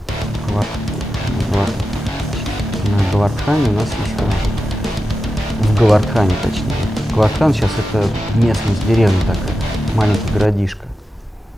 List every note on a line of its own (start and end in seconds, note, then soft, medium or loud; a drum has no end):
0.09 0.21 D1 loud
0.09 0.22 D2 medium
0.09 0.22 A2 loud
0.09 kick loud
0.09 open hi-hat medium
0.21 0.34 D1 medium
0.21 0.33 D2 medium
0.21 0.33 A2 medium
0.21 kick medium
0.21 snare soft
0.34 0.47 D1 medium
0.34 0.48 D2 medium
0.34 0.47 A2 medium
0.34 kick medium
0.34 open hi-hat medium
0.48 0.59 D1 medium
0.48 0.62 D2 medium
0.48 0.61 A2 medium
0.48 kick medium
0.59 0.73 A1 loud
0.59 0.74 A2 medium
0.59 0.75 E3 loud
0.59 snare loud
0.59 open hi-hat medium
0.74 0.87 D1 medium
0.74 0.87 D2 medium
0.74 0.87 A2 medium
0.74 kick medium
0.88 1.00 D1 medium
0.88 1.01 D2 medium
0.88 1.01 A2 medium
0.88 kick medium
0.88 open hi-hat medium
1.01 1.13 D1 medium
1.01 1.14 D2 medium
1.01 1.14 A2 medium
1.01 kick medium
1.14 1.27 D1 medium
1.14 1.27 D2 medium
1.14 1.27 A2 medium
1.14 kick medium
1.14 open hi-hat medium
1.27 1.40 D1 medium
1.27 1.40 D2 medium
1.27 1.41 A2 medium
1.27 kick medium
1.40 1.53 D1 medium
1.40 1.53 D2 medium
1.40 1.54 A2 medium
1.40 kick medium
1.40 snare soft
1.40 open hi-hat medium
1.54 1.65 D#1 medium
1.54 1.66 D#2 medium
1.54 1.67 A#2 loud
1.54 kick medium
1.65 1.79 D1 medium
1.65 1.81 D2 medium
1.65 1.81 A2 medium
1.65 snare loud
1.65 open hi-hat medium
1.80 1.93 D1 medium
1.80 1.94 D2 medium
1.80 1.95 A2 medium
1.80 kick medium
1.93 2.06 D1 medium
1.93 2.07 D2 medium
1.93 2.07 A2 medium
1.93 kick medium
1.93 open hi-hat medium
2.06 2.19 F#1 loud
2.06 2.20 F#2 medium
2.06 2.20 C#3 medium
2.06 kick medium
2.20 2.32 D1 medium
2.20 2.33 D2 medium
2.20 2.33 A2 medium
2.20 kick medium
2.20 open hi-hat medium
2.33 2.45 D1 medium
2.33 2.46 D2 medium
2.33 2.47 A2 medium
2.33 kick loud
2.33 snare soft
2.46 2.59 G1 loud
2.46 2.59 G2 loud
2.46 2.59 D3 loud
2.46 kick medium
2.46 open hi-hat medium
2.59 2.70 D1 medium
2.59 2.71 D2 medium
2.59 2.71 A2 medium
2.59 kick medium
2.71 2.84 D1 medium
2.71 2.84 D2 medium
2.71 2.85 A2 medium
2.71 snare loud
2.71 open hi-hat medium
2.86 2.98 D1 medium
2.86 2.97 D2 medium
2.86 2.98 A2 medium
2.86 kick medium
2.98 3.12 D1 loud
2.98 3.10 D2 medium
2.98 3.11 A2 loud
2.98 kick medium
2.98 open hi-hat medium
3.11 3.37 D1 medium
3.11 3.33 D2 medium
3.11 3.34 A2 medium
3.11 kick medium
3.27 open hi-hat medium
3.38 3.64 G1 medium
3.38 3.64 G2 loud
3.38 3.64 D3 medium
3.38 3.65 G3 medium
3.38 kick loud
3.53 open hi-hat medium
3.64 3.77 D1 medium
3.64 3.77 D2 medium
3.64 3.78 A2 medium
3.64 kick medium
3.77 3.90 D1 medium
3.77 3.90 D2 medium
3.77 3.89 A2 medium
3.77 snare loud
3.77 open hi-hat medium
3.90 4.04 A1 loud
3.90 4.04 A2 loud
3.90 4.04 E3 loud
3.90 kick loud
4.04 4.18 D1 medium
4.04 4.18 D2 medium
4.04 4.18 A2 medium
4.04 kick medium
4.04 open hi-hat medium
4.18 4.31 D1 medium
4.18 4.29 D2 medium
4.18 4.30 A2 medium
4.18 kick medium
4.30 4.44 D1 loud
4.30 4.43 D2 loud
4.30 4.43 A2 loud
4.30 kick loud
4.30 open hi-hat medium
4.44 4.57 D1 medium
4.44 4.56 D2 medium
4.44 4.56 A2 medium
4.44 kick medium
4.57 4.71 D1 medium
4.57 4.71 D2 medium
4.57 4.71 A2 medium
4.57 kick loud
4.57 open hi-hat medium
4.71 4.82 D1 medium
4.71 4.84 D2 medium
4.71 4.83 A2 medium
4.71 kick medium
4.82 4.96 A1 loud
4.82 4.96 A2 medium
4.82 4.97 E3 loud
4.82 snare loud
4.82 open hi-hat medium
4.97 5.10 D1 medium
4.97 5.09 D2 medium
4.97 5.10 A2 medium
4.97 kick medium
5.10 5.23 D1 medium
5.10 5.23 D2 medium
5.10 5.23 A2 medium
5.10 kick medium
5.10 open hi-hat medium
5.24 5.36 D1 medium
5.24 5.37 D2 medium
5.24 5.37 A2 medium
5.24 kick medium
5.37 5.49 D1 medium
5.37 5.49 D2 medium
5.37 5.49 A2 medium
5.37 kick loud
5.37 open hi-hat medium
5.50 5.63 D1 medium
5.50 5.62 D2 medium
5.50 5.63 A2 medium
5.50 kick medium
5.63 5.76 D1 medium
5.63 5.76 D2 medium
5.63 5.77 A2 medium
5.63 kick medium
5.63 snare soft
5.63 open hi-hat medium
5.77 5.89 D#1 loud
5.77 5.89 D#2 medium
5.77 5.89 A#2 loud
5.77 kick medium
5.89 6.03 D1 medium
5.89 6.02 D2 medium
5.89 6.02 A2 medium
5.89 snare loud
5.89 open hi-hat medium
6.03 6.16 D1 medium
6.03 6.15 D2 medium
6.03 6.16 A2 medium
6.03 kick medium
6.16 6.29 D1 medium
6.16 6.30 D2 medium
6.16 6.30 A2 medium
6.16 kick medium
6.16 open hi-hat medium
6.30 6.42 F#1 medium
6.30 6.42 F#2 loud
6.30 6.43 C#3 medium
6.30 kick medium
6.43 6.56 D1 medium
6.43 6.56 D2 medium
6.43 6.56 A2 medium
6.43 kick loud
6.43 open hi-hat medium
6.57 6.69 D1 medium
6.57 6.70 D2 medium
6.57 6.70 A2 medium
6.57 kick medium
6.70 6.82 G1 medium
6.70 6.82 G2 loud
6.70 6.83 D3 loud
6.70 kick medium
6.70 open hi-hat medium
6.82 6.95 D1 medium
6.82 6.96 D2 medium
6.82 6.96 A2 medium
6.82 kick medium
6.96 7.09 D1 medium
6.96 7.10 D2 medium
6.96 7.10 A2 medium
6.96 snare loud
6.96 open hi-hat medium
7.10 7.22 D1 medium
7.10 7.22 D2 medium
7.10 7.23 A2 medium
7.10 kick medium
7.23 7.35 D1 medium
7.23 7.36 D2 medium
7.23 7.36 A2 loud
7.23 kick medium
7.23 open hi-hat medium
7.35 7.60 D1 medium
7.35 7.58 D2 medium
7.35 7.58 A2 medium
7.35 kick medium
7.49 open hi-hat medium
7.62 7.87 G1 medium
7.62 7.88 G2 medium
7.62 7.88 D3 loud
7.62 7.88 G3 loud
7.62 kick loud
7.75 snare soft
7.75 open hi-hat medium
7.89 8.01 D1 medium
7.89 8.00 D2 medium
7.89 8.00 A2 medium
8.01 8.14 D1 medium
8.01 8.14 D2 medium
8.01 8.13 A2 medium
8.01 snare medium
8.14 8.28 A1 medium
8.14 8.27 A2 medium
8.14 8.27 E3 loud
8.14 high tom medium
8.28 8.41 D1 medium
8.28 8.41 D2 medium
8.28 8.42 A2 medium
8.28 mid tom medium
8.42 8.54 D1 medium
8.42 8.54 D2 medium
8.42 8.55 A2 medium
8.42 floor tom loud
8.54 8.67 D1 medium
8.54 8.67 D2 loud
8.54 8.67 A2 loud
8.54 kick loud
8.54 crash loud
8.68 8.80 D1 medium
8.68 8.81 D2 medium
8.68 8.81 A2 medium
8.68 kick medium
8.68 snare soft
8.81 8.93 D1 medium
8.81 8.94 D2 medium
8.81 8.95 A2 medium
8.81 kick medium
8.81 open hi-hat medium
8.94 9.07 D1 medium
8.94 9.08 D2 medium
8.94 9.07 A2 medium
8.94 kick medium
9.07 9.20 A1 loud
9.07 9.21 A2 loud
9.07 9.21 E3 loud
9.07 snare loud
9.07 open hi-hat medium
9.21 9.33 D1 medium
9.21 9.35 D2 medium
9.21 9.35 A2 medium
9.21 kick medium
9.34 9.47 D1 medium
9.34 9.48 D2 medium
9.34 9.48 A2 medium
9.34 kick medium
9.34 open hi-hat medium
9.48 9.60 D1 medium
9.48 9.61 D2 medium
9.48 9.61 A2 medium
9.48 kick medium
9.61 9.73 D1 medium
9.61 9.74 D2 medium
9.61 9.74 A2 medium
9.61 kick loud
9.61 open hi-hat medium
9.74 9.87 D1 medium
9.74 9.88 D2 medium
9.74 9.88 A2 medium
9.74 kick medium
9.87 10.00 D1 medium
9.87 10.00 D2 medium
9.87 10.01 A2 medium
9.87 kick medium
9.87 open hi-hat medium
10.01 10.13 D#1 loud
10.01 10.13 D#2 medium
10.01 10.13 A#2 loud
10.01 kick medium
10.14 10.27 D1 medium
10.14 10.26 D2 medium
10.14 10.27 A2 medium
10.14 snare loud
10.14 open hi-hat medium
10.27 10.40 D1 medium
10.27 10.38 D2 medium
10.27 10.39 A2 medium
10.27 kick medium
10.39 10.45 D1 medium
10.39 10.45 D2 medium
10.39 10.45 A2 medium
10.39 kick medium
10.39 open hi-hat medium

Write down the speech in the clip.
Гавар- щ- на Гавардхане у нас есть храм. В Гавардхане, точнее. Это, Гавардхан сейчас это местность, деревня такая, маленький городишко.